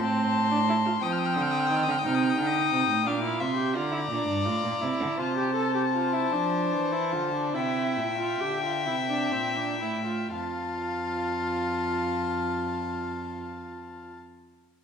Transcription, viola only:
0.00 0.50 C4 medium
0.51 0.58 D4 medium
0.69 0.75 E4 medium
0.85 0.92 F4 medium
1.02 2.02 C4 medium
2.04 3.04 D#4 medium
3.06 3.23 D4 medium
3.23 3.41 E4 medium
3.40 3.56 F4 medium
3.56 3.76 G4 medium
3.75 3.91 F4 medium
3.92 3.99 E4 medium
4.10 4.47 D4 medium
4.45 4.83 F4 medium
4.81 5.20 E4 medium
5.19 5.37 F4 medium
5.37 5.54 G4 medium
5.55 5.74 A4 medium
5.75 5.82 G4 medium
5.94 6.15 F4 medium
6.13 6.34 E4 medium
6.33 6.93 D4 medium
6.92 7.14 E4 medium
7.12 7.33 F4 medium
7.34 7.56 D4 medium
7.54 8.18 E4 medium
8.18 8.42 F4 medium
8.40 8.63 G4 medium
8.64 8.86 F4 medium
8.86 8.94 E4 medium
9.09 9.33 D4 medium
9.32 9.58 C4 medium
9.57 9.80 D4 medium
9.80 10.05 E4 medium
10.05 10.31 F4 medium
10.31 14.15 F4 medium

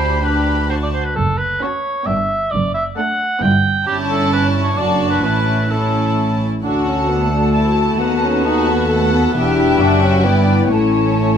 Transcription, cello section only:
0.00 0.94 D2 soft
1.16 1.53 F#2 soft
2.08 2.44 G2 medium
2.53 2.88 F#2 medium
3.42 3.77 G2 medium
3.87 4.73 G2 medium
4.78 5.24 F#2 medium
5.24 6.41 A2 soft
6.64 7.96 D2 soft
7.99 9.32 D#2 soft
9.35 9.79 E2 medium
9.80 10.25 F#2 medium
10.25 10.70 G2 medium
10.71 11.37 A2 soft

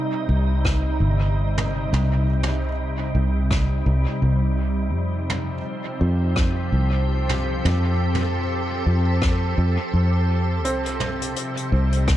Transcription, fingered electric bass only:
0.29 0.98 C2 medium
1.00 1.89 G1 medium
1.93 3.12 C2 medium
3.15 3.83 C2 medium
3.86 4.05 C2 loud
4.22 4.94 C2 medium
4.94 5.62 F2 medium
6.01 6.69 F2 medium
6.72 7.61 C2 medium
7.65 8.84 F2 medium
8.86 9.55 F2 medium
9.58 9.76 F2 medium
9.93 10.65 F2 medium
10.65 11.34 C2 medium
11.72 12.16 C2 medium

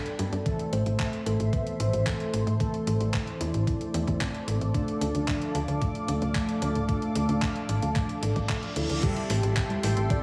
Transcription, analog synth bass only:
0.19 0.31 G2 medium
0.32 0.44 G2 medium
0.73 0.84 A1 medium
0.86 0.98 A1 medium
1.26 1.38 A1 medium
1.40 1.51 A1 medium
1.80 1.91 A1 medium
1.93 2.05 A1 medium
2.33 2.45 A1 medium
2.47 2.58 A2 medium
2.87 2.98 A1 medium
3.00 3.12 A1 medium
3.41 3.52 E2 medium
3.54 3.65 A1 medium
3.94 4.06 E2 medium
4.08 4.19 E2 medium
4.48 4.59 A1 medium
4.61 4.73 A1 medium
5.01 5.13 D2 medium
5.15 5.26 D2 medium
5.55 5.66 D2 medium
5.68 5.80 D2 medium
6.08 6.20 D2 medium
6.22 6.33 D2 medium
6.62 6.73 D2 medium
6.75 6.87 D1 medium
7.16 7.27 D2 medium
7.29 7.40 D2 medium
7.69 7.80 A1 medium
7.83 7.94 D2 medium
8.23 8.34 A1 medium
8.36 8.47 A1 medium
8.76 8.88 D2 medium
8.90 9.01 D2 medium
9.30 9.41 A1 medium
9.43 9.55 A1 medium
9.83 9.95 A1 medium
9.97 10.08 A1 medium

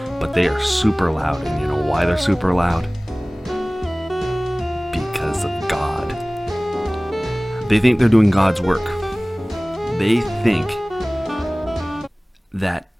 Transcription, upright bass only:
0.07 0.43 A#1 medium
0.44 0.80 C#2 medium
0.82 1.18 D#2 medium
1.19 1.55 B1 medium
1.56 1.93 G#1 medium
1.95 2.31 B1 medium
2.32 2.69 A#1 medium
2.70 3.07 G#1 medium
3.08 3.20 B1 medium
3.20 3.32 G#1 medium
3.33 3.45 E1 medium
3.46 3.69 D2 medium
3.70 muted upright bass stroke soft
3.82 4.19 E2 medium
4.21 4.58 B1 medium
4.59 4.95 D#2 medium
4.96 5.33 A#2 loud
5.34 5.71 G2 medium
5.71 6.08 D#2 medium
6.09 6.46 A#1 medium
6.47 6.84 F2 loud
6.85 7.22 D#2 medium
7.23 7.60 B1 medium
7.61 7.98 G#1 medium
7.99 8.35 C2 loud
8.37 8.73 D#2 medium
8.74 9.11 F2 medium
9.12 9.49 F#2 medium
9.50 9.87 E2 loud
9.87 10.24 B2 medium
10.24 10.61 G#2 medium
10.62 10.99 E2 medium
11.00 11.23 C#2 loud
11.38 11.75 D#2 medium
11.76 11.89 E2 medium
11.89 12.01 D#2 medium
12.02 12.08 B1 medium

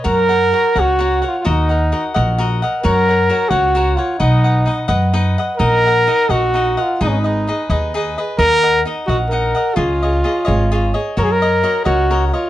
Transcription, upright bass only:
0.05 0.51 F#2 medium
0.75 1.21 C#2 medium
1.46 1.92 D#2 medium
2.16 2.61 A#1 loud
2.85 3.29 F#2 loud
3.51 3.96 C#2 medium
4.20 4.66 B1 medium
4.89 5.35 F#2 medium
5.60 6.06 A#1 medium
6.29 6.75 A#1 medium
7.01 7.46 G#1 medium
7.70 8.15 D#2 loud
8.38 8.83 D#2 loud
9.08 9.53 A#1 medium
9.77 10.22 C#2 loud
10.48 10.93 G#1 medium
11.17 11.62 F#2 medium
11.86 12.31 C#2 medium

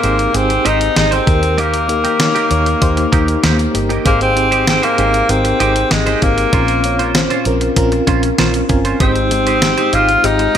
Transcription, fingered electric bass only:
0.04 0.26 G#1 medium
0.34 0.57 G#1 medium
0.65 0.88 G#1 medium
0.96 1.19 G#1 medium
1.27 2.05 D#2 medium
2.51 2.73 D#2 medium
2.82 3.04 D#2 medium
3.13 3.35 D#2 loud
3.44 3.66 D#2 medium
3.75 3.97 G1 medium
4.06 4.79 G#1 medium
4.98 5.21 G#1 medium
5.29 5.52 G#1 loud
5.60 5.82 G#1 medium
5.91 6.13 G#1 medium
6.22 6.44 G#1 medium
6.53 7.26 A#1 medium
7.46 7.68 A#1 medium
7.77 7.99 A#1 medium
8.07 8.30 A#1 medium
8.39 8.61 A#1 medium
8.70 8.92 G1 medium
9.00 9.74 G#1 loud
9.93 10.15 G#1 medium
10.24 10.46 G#1 loud

